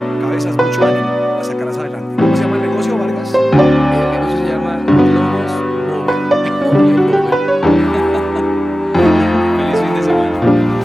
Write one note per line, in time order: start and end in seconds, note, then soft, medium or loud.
0.00 2.19 B2 medium
0.00 0.76 F#3 medium
0.00 2.20 A3 soft
0.00 2.21 D4 medium
0.59 0.80 B4 medium
0.78 2.19 F#3 soft
0.78 2.20 B3 medium
0.82 1.47 D5 medium
2.18 3.55 A2 medium
2.18 3.56 E3 soft
2.18 3.57 G3 soft
2.22 3.56 C4 medium
3.34 3.56 C5 medium
3.53 4.91 D2 medium
3.53 4.91 D3 medium
3.53 4.93 F#3 medium
3.58 4.94 C4 medium
3.58 4.22 D5 medium
4.88 7.63 G2 medium
4.92 6.70 D3 medium
4.92 7.67 F#3 medium
4.99 7.68 B3 medium
6.08 6.29 B4 medium
6.31 6.94 D5 medium
6.61 6.83 C#4 soft
6.72 7.64 D3 soft
6.72 7.64 G3 medium
6.79 7.03 D4 soft
6.97 7.29 F#4 medium
7.13 7.43 G4 medium
7.32 7.53 B4 medium
7.48 7.72 C#5 medium
7.63 9.01 E2 medium
7.63 9.02 E3 medium
7.63 9.03 G3 medium
7.67 9.03 D4 medium
8.95 10.42 F2 medium
8.99 10.42 F3 medium
8.99 10.46 A3 medium
9.06 10.48 D#4 medium
9.73 10.30 A4 medium
10.10 10.60 F4 medium
10.42 10.84 A#2 soft
10.42 10.84 F3 soft
10.46 10.84 G3 soft
10.46 10.84 D4 medium